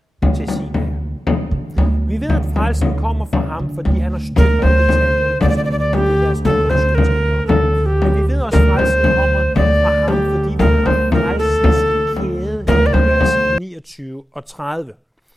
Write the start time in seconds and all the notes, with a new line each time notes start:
0.22 D2, frame drum
0.48 frame drum
0.74 frame drum
1.27 frame drum
1.51 D3
1.76 D2, frame drum
2.29 D2, frame drum
2.56 frame drum
2.81 frame drum
3.33 frame drum
3.59 D3
3.85 D2, frame drum
4.36 D2 A#4, frame drum
4.62 D2 C5, frame drum
4.89 frame drum
5.41 D2 D5, frame drum
5.49 D5
5.56 D5
5.65 D5
5.72 D5
5.79 D5
5.93 G4, frame drum
6.45 D2 A4, frame drum
6.70 D2 C5, frame drum
6.89 C5
6.95 A#4, frame drum
7.47 D2 A4, frame drum
7.86 G4
8.02 frame drum
8.52 D2 A#4, frame drum
8.77 D2 C5, frame drum
9.04 frame drum
9.56 D2 D5, frame drum
10.08 G4, frame drum
10.59 D2 A#4, frame drum
10.85 D2 C5, frame drum
11.12 A#4, frame drum
11.39 A4
11.63 D2, frame drum
12.17 frame drum
12.67 D2 A#4, frame drum
12.86 D5
12.93 D2 C5, frame drum
13.21 frame drum